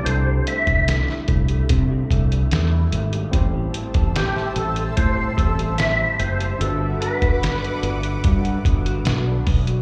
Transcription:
<<
  \new Staff \with { instrumentName = "Analog synth pad" } { \time 4/4 \key c \lydian \tempo 4 = 73 r1 | <c'' e'' a'' e'''>1 | <b' fis'' d'''>1 | }
  \new Staff \with { instrumentName = "Electric slide guitar" } { \time 4/4 \key c \lydian c''8 e''4 r2 r8 | r4 g'8 a'8 c''8 a'8 e''8 c''8 | a'8 b'4 r2 r8 | }
  \new Staff \with { instrumentName = "Tine electric piano" } { \time 4/4 \key c \lydian <d' e' g' a'>1 | <c' e' g' c''>1 | <d' fis' a' b'>1 | }
  \new Staff \with { instrumentName = "Clean electric guitar" } { \clef bass \time 4/4 \key c \lydian c16 g16 a16 g16 a16 e'16 a16 g16 c16 g16 a16 g16 a16 e'16 a16 g16 | a,16 g16 c'16 g16 c'16 e'16 c'16 g16 a,16 g16 c'16 g16 c'16 e'16 c'16 g16 | g,16 fis16 b16 fis16 b16 d'16 b16 fis16 g,16 fis16 b16 fis16 b16 d'16 b16 fis16 | }
  \new Staff \with { instrumentName = "Fingered electric bass" } { \clef bass \time 4/4 \key c \lydian c,8 r16 c,8 r16 c,8 c8 c,8 e,8 aes,,8 | a,,8 r16 a,,8 r16 a,,8 a,8 a,,4 fis,,8 | g,,8 r16 g,,8 r16 g,,8 g,8 g,,8 b,,8 b,,8 | }
  \new DrumStaff \with { instrumentName = "Drums" } \drummode { \time 4/4 hh8 hh16 <hh bd>16 <hh sn>16 sn16 <hh bd>16 hh16 <hh bd>8 <hh bd>16 hh16 <hh sn>8 hh16 hh16 | <hh bd>8 hh16 <hh bd>16 <hh sn>16 sn16 hh16 hh16 <hh bd>8 <hh bd>16 hh16 <hh sn>8 hh16 hh16 | hh8 hh16 <hh bd>16 <hh sn>16 hh16 hh16 hh16 <hh bd>16 hh16 <hh bd>16 hh16 <hh sn>8 <hho bd>16 hh16 | }
>>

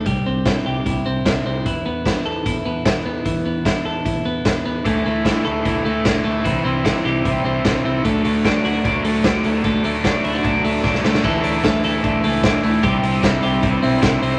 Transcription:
<<
  \new Staff \with { instrumentName = "Clean electric guitar" } { \time 4/4 \key d \lydian \tempo 4 = 150 g8 c'8 e'8 g'8 e'8 c'8 e'8 c'8 | e8 b8 e'8 a'8 e'8 b8 e'8 b8 | e8 b8 e'8 a'8 e'8 b8 e'8 b8 | a8 a8 e'8 a'8 e'8 a8 d'16 e'16 a8 |
e8 c'8 e'8 g'8 e'8 c'8 e'8 c'8 | a8 a8 d'8 fis'8 d'8 a8 d'8 a8 | a8 a8 d'8 e'16 fis'16 d'8 a8 d'8 a8 | <e a'>8 d'8 a8 a'8 d'8 a8 d'8 a8 |
<g g'>8 e'8 c'8 g'8 e'8 c'8 e'8 c'8 | }
  \new Staff \with { instrumentName = "Overdriven electric guitar" } { \time 4/4 \key d \lydian r1 | r1 | r1 | <d e a e'>8 <e a e'>8 <d e a e'>8 <e a e'>8 <d e a e'>8 <e a e'>8 <d e a e'>8 <e a e'>8 |
<c g c' e'>8 <g c' e'>8 <c g c' e'>8 <g c' e'>8 <c g c' e'>8 <g c' e'>8 <c g c' e'>8 <g c' e'>8 | <d fis a d'>8 <fis a d'>8 <d fis a d'>8 <fis a d'>8 <d fis a d'>8 <fis a d'>8 <d fis a d'>8 <fis a d'>8 | <d fis a d'>8 <fis a d'>8 <d fis a d'>8 <fis a d'>8 <d fis a d'>8 <fis a d'>8 <d fis a d'>8 <fis a d'>8 | <d e a e'>8 <e a e'>8 <d e a e'>8 <e a e'>8 <d e a e'>8 <e a e'>8 <d e a e'>8 <e a e'>8 |
<c g c' e'>8 <g c' e'>8 <c g c' e'>8 <g c' e'>8 <c g c' e'>8 <g c' e'>8 <c g c' e'>8 <g c' e'>8 | }
  \new Staff \with { instrumentName = "Fingered electric bass" } { \clef bass \time 4/4 \key d \lydian c,8 c,8. r16 c,8 c,8 c,8 c,8 c,8 | e,8 e,8. r16 e,8 e,8 e,8 e,8 e,8 | e,8 e,8. r16 e,8 e,8 e,8 e,8 e,8 | d,8 d,8. r16 d,8 d,8 d,8 d,8 d,8 |
c,8 c,8. r16 c,8 c,8 c,8 c,8 c,8 | d,8 d,8. r16 d,8 d,8 d,8 d,8 d,8 | d,8 d,8. r16 d,8 d,8 d,8 d,8 d,8 | d,8 d,8 d,8 d,8 d,8 cis,8 d,8 d,8 |
c,8 c,8 c,8 c,8 c,8 b,,8 c,8 c,8 | }
  \new DrumStaff \with { instrumentName = "Drums" } \drummode { \time 4/4 <hh bd>4 <hh bd sn>4 <hh bd>4 <hh bd sn>4 | <hh bd>4 <hh bd sn>4 <hh bd>4 <hh bd sn>4 | <hh bd>4 <hh bd sn>4 <hh bd>4 <hh bd sn>4 | <hh bd>4 <hh bd sn>4 <hh bd>4 <hh bd sn>4 |
<hh bd>4 <hh bd sn>4 <hh bd>4 <hh bd sn>4 | <hh bd>8 hho8 <hh bd sn>8 hho8 <hh bd>8 hho8 <hh bd sn>8 hho8 | <hh bd>8 hho8 <hh bd sn>8 hho8 <hh bd>8 hho8 <bd sn>16 sn16 sn16 sn16 | <cymc bd>8 hho8 <hh bd sn>8 hho8 <hh bd>8 hho8 <hh bd sn>8 hho8 |
<hh bd>8 hho8 <hh bd sn>8 hho8 <hh bd>8 hho8 <hh bd sn>8 hho8 | }
>>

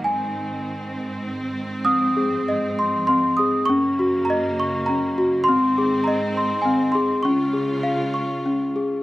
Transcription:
<<
  \new Staff \with { instrumentName = "Celesta" } { \time 3/4 \key aes \mixolydian \tempo 4 = 100 << { aes''2 r4 | ees'''2 c'''8 ees'''8 | des'''4 bes''4 bes''8. r16 | c'''4 bes''4 aes''8 c'''8 |
des'''2 r4 | } \\ { r2. | c'8 aes'8 ees''8 c'''8 c'8 aes'8 | des'8 ges'8 ees''8 des'''8 des'8 ges'8 | c'8 aes'8 ees''8 c'''8 c'8 aes'8 |
des'8 aes'8 f''8 des'''8 des'8 aes'8 | } >> }
  \new Staff \with { instrumentName = "String section" } { \clef bass \time 3/4 \key aes \mixolydian << { c'2.~ | c'2. | <des bes>2. | <ees c'>2. |
<aes f'>2. | } \\ { <aes, ees>2. | f2. | ges,2. | aes,2. |
des2. | } >> }
>>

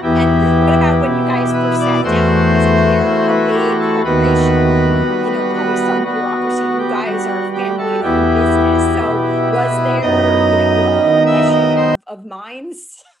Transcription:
<<
  \new Staff \with { instrumentName = "Pipe organ" } { \time 4/4 \key e \minor \tempo 4 = 60 << { g'4. b'16 d''16 c''4~ c''16 b'16 g'16 a'16 | b'4. b'8 fis'8. g'16 fis'8 g'16 a'16 | g'4. b'8 dis''4~ dis''16 e''16 dis''16 c''16 | } \\ { <b e'>2 <a fis'>2 | <b fis'>1 | <b e'>2 <b dis'>2 | } >> }
  \new Staff \with { instrumentName = "Pipe organ" } { \clef bass \time 4/4 \key e \minor <e, e>4 b,4 <e, e>4 e'4 | <dis, dis>4 g4 b4 g4 | <e, e>4 b,4 <fis, fis>4 dis4 | }
>>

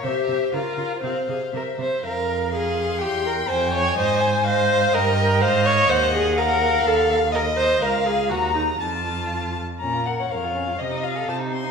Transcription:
<<
  \new Staff \with { instrumentName = "Violin" } { \time 2/4 \key f \minor \tempo 4 = 124 e''8 e''8 f''8 f''8 | f''8 f''8 e''8 e''8 | r4 c'''4~ | c'''4 aes''4~ |
aes''4 ees''4 | g''4 f''4 | \key bes \minor ees''4 ges''4 | f''4 ees''4 |
f''4 bes''4 | a''4. r8 | bes''8 ges''8 f''4 | ees''8 f''8 a''8 c'''8 | }
  \new Staff \with { instrumentName = "Violin" } { \time 2/4 \key f \minor c''4 bes'4 | c''4. r8 | f''4 f''4 | g''2 |
ees''8 aes''8 f''4 | ees''4 ees''4 | \key bes \minor ges''4 f''4~ | f''4 ees''4 |
f''4 bes''4 | a''4. r8 | des'16 f'16 bes'16 des''16 bes'16 f'16 des'16 f'16 | c'16 ees'16 f'16 a'16 f'16 ees'16 c'16 ees'16 | }
  \new Staff \with { instrumentName = "Viola" } { \time 2/4 \key f \minor g'4 f'4 | c'8 aes'8 bes'8 c''8 | bes'4 aes'4 | g'8 bes'8 c''8 des''8 |
c''4 c''4 | bes'8 bes'8 c''8 des''8 | \key bes \minor c''8 aes'8 bes'4 | a'8 a'8 bes'8 c''8 |
bes'8 aes'8 ges'8 ees'8 | f'4. r8 | bes'4 des''4 | ees''4 c''4 | }
  \new Staff \with { instrumentName = "Cello" } { \clef bass \time 2/4 \key f \minor c8 c8 des8 des8 | c8 c8 c8 c8 | f,2 | e,4 f,4 |
aes,2 | g,4 aes,4 | \key bes \minor ees,2 | ees,2 |
des,4 ees,4 | f,4. r8 | bes,4 f,4 | c4 c4 | }
>>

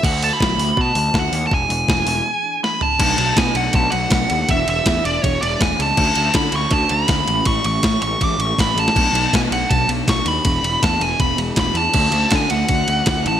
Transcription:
<<
  \new Staff \with { instrumentName = "Lead electric guitar" } { \time 4/4 \key d \lydian \tempo 4 = 161 fis''8 a''16 b''4~ b''16 a''4 fis''8. a''16 | gis''2. b''8 a''8~ | a''4 gis''8 fis''8 a''8 fis''4. | e''8 e''4 d''8 cis''8 d''8 gis''8 a''8~ |
a''4 b''8 cis'''8 a''8 b''4. | cis'''8 cis'''4 cis'''8 d'''8 cis'''8 b''8 a''8~ | a''4 gis''8 fis''8 a''8 r8 cis'''8 b''8~ | b''4 a''8 gis''8 b''8 r8 b''8 a''8~ |
a''4 gis''8 fis''2 a''8 | }
  \new Staff \with { instrumentName = "Clean electric guitar" } { \time 4/4 \key d \lydian d4 d8 a8 fis'8 cis'8 d8 a8 | e4 e8 b8 gis'8 d'8 e8 b8 | <b, fis a d' a'>8 <a d' a'>8 <fis a d'>4 <b, fis a d' a'>8 <d' a'>8 <fis a d' a'>8 <a d' a'>8 | <e b d' gis'>8 <b d' gis'>8 <d' gis'>4 <e b d' gis'>8 b8 <e b gis'>8 <b d' gis'>8 |
<d a cis' fis'>8 <a cis' fis'>8 <d a cis' fis'>4 <d a cis' fis'>8 <a fis'>8 <d cis' fis'>8 <a, e gis cis' e'>8 | <a, e gis cis' e'>8 <gis cis' e'>8 e'4 <a, e gis cis' e'>8 <gis cis' e'>8 <e gis e'>8 <gis cis' e'>8 | <b, fis a d' fis'>8 <a d' fis'>8 <fis a d' fis'>4 <b, fis a d' fis'>8 <a d' fis'>8 <fis a d' fis'>8 <a d' fis'>8 | <e b d' gis'>8 <b d' gis'>8 <e b d'>4 <e b d' gis'>8 <b d' gis'>8 <b d' gis'>8 <b d' gis'>8 |
<d a cis' fis'>8 <cis' fis'>8 <d a cis' fis'>4 <d a cis' fis'>8 <a cis' fis'>8 <d a cis' fis'>8 <a, e gis cis' e'>8 | }
  \new Staff \with { instrumentName = "Picked electric bass" } { \clef bass \time 4/4 \key d \lydian d,4 b,,8 d,8 b,8 d,8 d,8 dis,8 | e,,8 e,,8 e,,8 e,,8 r2 | b,,8 b,,8 b,8 b,,8 b,,8 b,,8 b,,8 dis,8 | e,,8 e,,8 e,8 e,,8 e,,8 e,,8 e,,8 cis,8 |
d,8 d,8 d8 d,8 d,8 d,8 d,8 a,,8 | a,,8 a,,8 a,8 a,,8 a,,8 a,,8 a,,8 a,,8 | b,,8 b,,8 b,8 b,,8 b,,8 b,,8 b,,8 dis,8 | e,,8 e,,8 e,8 e,,8 e,,8 e,,8 e,,8 e,8 |
d,8 d,8 d8 d,8 d,8 d,8 d,8 a,,8 | }
  \new DrumStaff \with { instrumentName = "Drums" } \drummode { \time 4/4 <cymc bd>8 hho8 <bd sn>8 hho8 bd8 hho8 <bd sn>8 hho8 | bd8 hho8 <bd sn>8 hho8 r4 sn8 tomfh8 | <cymc bd cymr>8 cymr8 <bd cymr sn>8 cymr8 <bd cymr>8 cymr8 <bd cymr sn>8 cymr8 | <bd cymr>8 cymr8 <bd cymr sn>8 cymr8 <bd cymr>8 cymr8 <bd cymr sn>8 cymr8 |
<cymc bd>8 cymr8 <bd cymr sn>8 cymr8 <bd cymr>8 cymr8 <bd cymr sn>8 cymr8 | <bd cymr>8 cymr8 <bd cymr sn>8 cymr8 <bd cymr>8 cymr8 <bd cymr sn>8 cymr16 sn16 | <cymc bd>8 cymr8 <bd cymr sn>8 cymr8 <bd cymr>8 cymr8 <bd cymr sn>8 cymr8 | <bd cymr>8 cymr8 <bd cymr sn>8 cymr8 <bd cymr>8 cymr8 <bd cymr sn>8 cymr8 |
<cymc bd>8 cymr8 <bd cymr sn>8 cymr8 <bd cymr>8 cymr8 <bd cymr sn>8 cymr8 | }
>>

